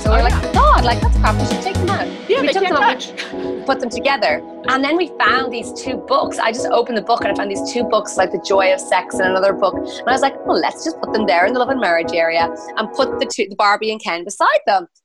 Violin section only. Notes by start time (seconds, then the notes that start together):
Already playing: G#4
0.05 D#5 E5
1.02 B3 A#4 F#5
1.99 E4 B4 C#5 D#5 F#5
2.96 F#4 E5 G#5
3.93 E4 D#5
4.90 F#4 A#4 B4
5.87 E4 B4 C#5 D#5 F#5
6.84 F#4 E5 G#5
7.80 E4 D#5
8.76 F#4 A#4 B4
9.73 E4 C#5 D#5 F#5
10.70 F#4 B4 E5 G#5
11.66 E4 D#5
12.63 F#4 A#4 B4